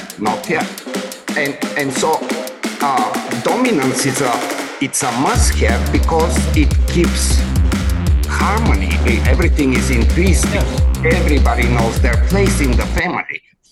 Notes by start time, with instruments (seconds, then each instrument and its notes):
0.10 closed hi-hat
0.26 kick, snare, closed hi-hat
0.43 closed hi-hat
0.52 snare
0.61 kick, snare, closed hi-hat, open hi-hat
0.70 closed hi-hat
0.78 closed hi-hat
0.86 snare
0.94 kick, snare, closed hi-hat
1.03 snare
1.12 closed hi-hat
1.29 kick, snare, closed hi-hat
1.37 snare
1.46 closed hi-hat
1.62 kick, snare, closed hi-hat
1.79 closed hi-hat
1.88 snare
1.96 kick, snare, closed hi-hat
2.06 closed hi-hat
2.13 closed hi-hat
2.21 snare
2.30 kick, snare, closed hi-hat
2.39 snare
2.47 closed hi-hat
2.64 kick, snare, closed hi-hat
2.81 snare, closed hi-hat
2.97 kick, snare, closed hi-hat
3.15 snare, closed hi-hat
3.24 snare
3.32 kick, snare, closed hi-hat, open hi-hat
3.40 closed hi-hat
3.49 snare, closed hi-hat
3.66 kick, snare, closed hi-hat
3.83 snare, closed hi-hat
3.91 snare, closed hi-hat
3.95 snare, closed hi-hat
3.99 kick, snare, closed hi-hat
4.08 snare
4.17 snare, closed hi-hat
4.25 snare
4.33 kick, snare, closed hi-hat
4.42 snare
4.51 snare, closed hi-hat
4.59 snare
5.01 snare
5.10 snare
5.27 snare
5.35 detuned saw bass D2, kick, closed hi-hat, crash
5.52 closed hi-hat
5.69 snare, closed hi-hat
5.86 closed hi-hat
5.94 kick, snare
6.03 closed hi-hat, open hi-hat
6.12 closed hi-hat
6.20 snare, closed hi-hat
6.28 snare
6.37 snare, closed hi-hat
6.46 snare
6.54 kick, closed hi-hat
6.63 snare
6.71 kick, closed hi-hat
6.78 snare
6.88 detuned saw bass C2, closed hi-hat
7.05 snare, closed hi-hat
7.21 closed hi-hat
7.30 kick, snare
7.39 detuned saw bass C2, snare, closed hi-hat
7.47 closed hi-hat
7.56 detuned saw bass F2, kick, closed hi-hat
7.64 snare
7.72 snare, closed hi-hat
7.81 kick, snare
7.90 closed hi-hat
8.07 detuned saw bass D2, kick, closed hi-hat
8.23 closed hi-hat
8.40 snare, closed hi-hat
8.57 closed hi-hat
8.66 kick, snare
8.74 closed hi-hat, open hi-hat
8.83 closed hi-hat
8.91 snare, closed hi-hat
9.00 snare
9.08 snare, closed hi-hat
9.17 snare
9.25 kick, closed hi-hat
9.34 snare
9.42 kick, closed hi-hat
9.51 snare
9.59 detuned saw bass C2, closed hi-hat
9.76 snare, closed hi-hat
9.93 closed hi-hat
10.01 kick, snare
10.10 detuned saw bass D2, snare, closed hi-hat
10.19 closed hi-hat
10.26 detuned saw bass D2, kick, snare, closed hi-hat
10.35 snare
10.44 detuned saw bass D2, snare, closed hi-hat
10.52 kick, snare
10.60 snare, closed hi-hat
10.65 snare, closed hi-hat
10.69 snare, closed hi-hat
10.73 snare, closed hi-hat
10.78 detuned saw bass C2, kick, closed hi-hat
10.95 closed hi-hat
11.11 snare, closed hi-hat
11.28 closed hi-hat
11.37 kick, snare
11.45 closed hi-hat, open hi-hat
11.54 closed hi-hat
11.62 snare, closed hi-hat
11.71 snare
11.79 snare, closed hi-hat
11.88 snare
11.96 kick, closed hi-hat
12.05 snare
12.13 kick, closed hi-hat
12.22 snare
12.30 detuned saw bass A#1, closed hi-hat
12.47 snare, closed hi-hat
12.64 closed hi-hat
12.72 kick, snare
12.81 detuned saw bass A#1, snare, closed hi-hat
12.90 closed hi-hat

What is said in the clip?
not yet and and so uh, dominance is a it's a must have because it keeps harmony everything is in peace Yes. everybody knows their place in the family